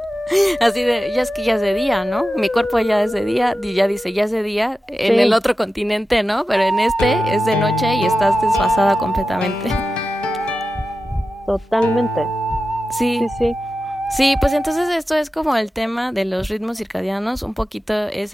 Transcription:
Already playing: D#5
0.10 D5
2.04 C#5
2.29 C5
2.54 B4
2.79 A#4
6.52 A#5
6.99 A2 A5
7.52 D#3
8.02 A3
8.54 A#3
9.41 G3 G5
9.70 D4
9.96 G4
10.23 A4
10.47 D5
11.75 A#5
11.82 A2
11.87 A5
13.15 A5
13.23 A5
13.27 G5

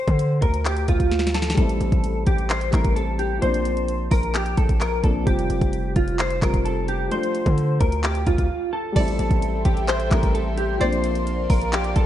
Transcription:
Already playing: C5
0.08 D3, kick, closed hi-hat
0.19 closed hi-hat
0.42 D2 A#4, kick, closed hi-hat, open hi-hat
0.54 closed hi-hat
0.65 G4, clap, closed hi-hat
0.77 closed hi-hat
0.88 D2 F4, kick, closed hi-hat
1.00 kick, closed hi-hat
1.12 snare, closed hi-hat
1.19 snare, closed hi-hat
1.27 snare, closed hi-hat
1.34 A4, snare, closed hi-hat
1.42 snare
1.50 snare
1.54 A1 G3 A3 A4, kick, closed hi-hat
1.59 C4 E4
1.69 closed hi-hat
1.81 A1, closed hi-hat
1.92 A1, kick, closed hi-hat
2.04 closed hi-hat
2.27 A1 G4, kick, closed hi-hat
2.38 closed hi-hat
2.50 C5, clap, closed hi-hat
2.61 closed hi-hat
2.71 A1 G3 A3 C4 E4 A#4, kick, clap, closed hi-hat
2.85 kick, closed hi-hat
2.96 A4, closed hi-hat
3.19 G4, closed hi-hat
3.38 A#1 F3 A#3 C5, closed hi-hat
3.43 C4 D4
3.54 closed hi-hat
3.65 closed hi-hat
3.77 closed hi-hat
3.88 closed hi-hat
4.11 A#1 A#4, kick, open hi-hat
4.23 closed hi-hat
4.35 G4, clap, closed hi-hat
4.46 closed hi-hat
4.57 A#1 A4, kick, closed hi-hat
4.69 kick, closed hi-hat
4.81 A#4, clap, closed hi-hat
5.02 A#1 F3 A#3 C4 D4 A4, kick, closed hi-hat
5.23 F1 F3 G3 G4, kick, closed hi-hat
5.28 C4 F4
5.39 closed hi-hat
5.50 F1, closed hi-hat
5.61 F1, kick, closed hi-hat
5.73 closed hi-hat
5.96 F1 F4, kick, closed hi-hat
6.08 closed hi-hat
6.19 C5, clap, closed hi-hat
6.30 closed hi-hat
6.40 F1 F3 G3 C4 F4 A#4, kick, clap, closed hi-hat
6.54 kick, closed hi-hat
6.65 A4, closed hi-hat
6.88 G4, closed hi-hat
7.08 F3 A3 C5, closed hi-hat
7.13 D4 F4
7.23 closed hi-hat
7.35 closed hi-hat
7.46 D3, kick, closed hi-hat
7.58 closed hi-hat
7.81 D2 A#4, kick, closed hi-hat, open hi-hat
7.92 closed hi-hat
8.04 G4, clap, closed hi-hat
8.15 closed hi-hat
8.27 D2 F4, kick, closed hi-hat
8.38 kick, closed hi-hat
8.73 A4
8.92 A1 G3 A3 A4 E5 G5 C6, kick, closed hi-hat, crash
8.96 C4 E4 D5
9.08 closed hi-hat
9.19 A1, closed hi-hat
9.31 A1, kick, closed hi-hat
9.42 closed hi-hat
9.65 A1 G4, kick, closed hi-hat
9.77 closed hi-hat
9.88 C5, clap, closed hi-hat
10.00 closed hi-hat
10.10 A1 G3 A3 C4 E4 A#4, kick, clap, closed hi-hat
10.23 kick, closed hi-hat
10.35 A4, closed hi-hat
10.58 G4, closed hi-hat
10.77 A#1 F3 A#3 A#4 C5 D5 F5, closed hi-hat
10.82 C4 D4
10.93 closed hi-hat
11.04 closed hi-hat
11.15 closed hi-hat
11.27 closed hi-hat
11.50 A#1 A#4, kick, open hi-hat
11.62 closed hi-hat
11.73 G4, clap, closed hi-hat
11.84 closed hi-hat
11.96 A#1 A4, kick, closed hi-hat

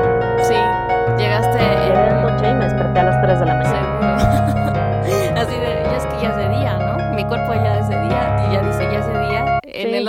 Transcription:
Already playing: A#1 C#4 A#4 C#5 F#5 A#5
0.03 A#2
0.21 A#4
0.37 C#5 F#5
0.55 A#5
0.72 A#4
0.89 C#5 F#5
1.07 A#2
1.25 A#4
1.42 C#5 F#5
1.60 C2 D#5
1.78 G#4
1.95 G#3 D#5 F#5
2.10 C3
2.28 G#4
2.43 D#5 F#5
2.62 G#5
2.77 G#4
2.95 D#5 F#5
3.11 C3
3.29 G#4
3.46 D#5 F#5
3.64 C#2 C#5
3.83 G#4
4.01 G#3 C#5 F5
4.19 G#2
4.38 G#4
4.56 C#5 F5
4.74 G#1 C5
4.92 G#4
5.11 G#3 C5 D#5
5.30 D#2
5.47 D#4 G#4
5.66 C5 D#5
5.84 C#2 C#5
6.04 G#4
6.23 G#3 C#5 F5
6.41 G#2
6.61 G#4
6.80 C#5 F5
6.99 G#5
7.16 G#4
7.36 C#5 F5
7.54 G#2
7.74 G#4
7.91 C#5 F5
8.10 C#2
8.28 G#2
8.45 G#3
8.63 F4
8.80 C#5
8.96 G#4
9.14 F5
9.30 C#6
9.47 F5

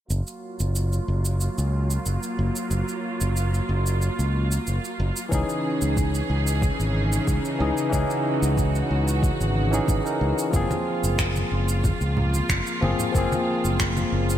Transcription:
0.10 F#1 F#3 A#3 F4, cabasa
0.27 cabasa
0.60 F#1, cabasa
0.76 cabasa
0.93 cabasa
1.08 F#1
1.25 cabasa
1.41 cabasa
1.58 C#2, cabasa
1.91 cabasa
2.06 F#1, cabasa
2.23 cabasa
2.39 F#1
2.56 cabasa
2.71 F#1, cabasa
2.88 cabasa
3.21 F#1, cabasa
3.37 cabasa
3.54 cabasa
3.69 F#1
3.86 cabasa
4.02 cabasa
4.19 C#2, cabasa
4.52 cabasa
4.67 F#1, cabasa
4.85 cabasa
5.00 F#1
5.16 cabasa
5.29 C#2 C#3 E3 C#4 D#4 G#4, kick, cabasa
5.34 G#4
5.49 cabasa
5.82 C#2, cabasa
5.97 kick, cabasa
6.15 cabasa
6.30 C#2
6.47 cabasa
6.62 kick, cabasa
6.79 G#1, cabasa
7.13 cabasa
7.27 C#2, kick, cabasa
7.45 cabasa
7.58 C#2 E3 C#4 D#4 G#4
7.78 cabasa
7.89 C#2 E3 C#4 D#4 F#4, kick, cabasa
7.95 G#4
8.10 cabasa
8.42 C#2, cabasa
8.58 kick, cabasa
8.75 cabasa
8.91 C#2
9.08 cabasa
9.23 kick, cabasa
9.41 G#1, cabasa
9.71 E3 C#4 D#4 G#4, cabasa
9.88 G#1, kick, cabasa
10.04 E3 C#4 D#4 A#4, cabasa
10.21 C#2
10.39 cabasa
10.51 F#1 F3 A#3 C4 F4, kick, cabasa
10.56 G#4
10.71 high conga, cabasa
11.04 F#1, cabasa
11.19 finger snap, kick, cabasa
11.36 high conga, cabasa
11.52 F#1
11.69 cabasa
11.84 kick, high conga, cabasa
12.01 C#2, cabasa
12.17 low conga
12.34 high conga, cabasa
12.49 F#1, finger snap, kick, cabasa
12.67 cabasa
12.81 F#1 F3 A#3 C4 G#4, high conga
12.99 low conga, cabasa
13.12 F#1 F3 A#3 C4, kick, cabasa
13.18 G#4
13.32 high conga, cabasa
13.65 F#1, cabasa
13.80 finger snap, kick, cabasa
13.97 high conga, cabasa
14.12 F#1
14.30 cabasa

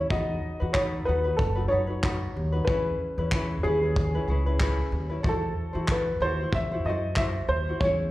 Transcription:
0.00 C#4 E4
0.10 E2 D#4 F#4 A4 B4 D#5, kick
0.60 E2 D#4 F#4 B4
0.73 D#4 F#4 A4 B4 C#5, kick, clap
1.05 D#2 D#4 F#4 A4 B4
1.24 D#4 F#4 B4
1.37 F#1 A4, kick
1.55 D#4 F#4 B4
1.68 D#4 F#4 A4 B4 C#5
1.73 F#2
1.87 D#4 F#4 B4
2.03 D#4 F#4 A4 B4, kick, clap
2.36 D#2
2.52 D#4 F#4 B4
2.65 E2 G#4 B4, kick
2.69 C#4 E4 B4
3.18 E2 E4 B4
3.22 C#4
3.32 C#4 E4 G#4 B4, kick, clap
3.63 D#2 C#4 E4 G#4
3.67 B4
3.82 C#4 E4 B4
3.96 kick
4.15 C#4 E4 B4
4.28 C#2 C#4 E4 G#4 B4
4.46 C#4 E4 B4
4.60 C#4 E4 G#4 B4, kick, clap
4.92 D#2
5.10 C#4 E4 B4
5.23 E2 E4 F#4 A4 C5, kick
5.29 A4
5.73 E2 E4 F#4 C5
5.88 E4 F#4 A4 B4, kick, clap
6.20 D#2 E4 F#4 A4 C5
6.24 C5
6.40 E4 F#4 C5
6.53 E2 E5, kick
6.71 E4 F#4 C5
6.85 F#2 E4 F#4 A4 D#5
6.89 C5
7.16 E4 F#4 A4 C5 E5, kick, clap
7.48 D#2 C5
7.67 E4 F#4 C5
7.80 E2 G#4 C#5, kick
7.84 C#4 E4 C#5

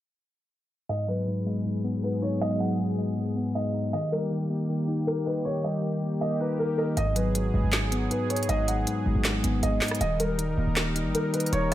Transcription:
0.89 G#2 F#3 B3 G#4 D#5
1.08 F#3 B4
1.28 G#2
1.46 G#3
1.65 G#2
1.84 B3
2.03 G#2 B4
2.22 D#4 C#5
2.41 G#2 D#5
2.60 F#3 F#5
2.79 G#2
2.98 G#3
3.18 G#2
3.37 B3
3.55 G#2 D#5
3.74 D#4
3.93 D#3 A#3 G4 D#5
4.12 G3 A#4
4.31 D#3
4.50 A#3
4.69 D#3
4.88 D#4
5.07 D#3 A#4
5.26 B4 D#5
5.45 D#3 C#5
5.64 G3 D#5
5.83 D#3
6.03 A#3
6.21 D#3 D#5
6.40 D#4 B4
6.59 D#3 A#4
6.78 A#4 D#5
6.97 G#1 G#2 F#3 B3 G#4 D#5, closed hi-hat
7.16 F#3 B4, closed hi-hat
7.35 G#2, closed hi-hat
7.54 G#1 G#3
7.64 G#1
7.72 G#2, snare, clap, closed hi-hat
7.92 B3, closed hi-hat
8.11 G#2 B4, closed hi-hat
8.30 D#4 C#5, closed hi-hat
8.36 closed hi-hat
8.43 closed hi-hat
8.49 G#1 G#2 D#5, closed hi-hat
8.68 F#3 F#5, closed hi-hat
8.87 G#2, closed hi-hat
9.06 G#1 G#3
9.15 G#1
9.24 G#2, snare, clap, closed hi-hat
9.44 G#1 B3, closed hi-hat
9.63 G#1 G#2 D#5, closed hi-hat
9.81 D#4, snare, clap, closed hi-hat, open hi-hat
9.88 cross-stick, closed hi-hat
9.95 closed hi-hat
10.01 D#1 D#3 G3 D#4 A#4 D#5, closed hi-hat
10.20 G3 A#4, closed hi-hat
10.39 D#3, closed hi-hat
10.58 D#1 A#3
10.67 D#1
10.76 D#3, snare, clap, closed hi-hat
10.96 D#4, closed hi-hat
11.05 G1
11.15 D#3 A#4, closed hi-hat
11.34 B4 D#5, closed hi-hat
11.40 closed hi-hat
11.46 closed hi-hat
11.53 D#1 D#3 C#5, closed hi-hat

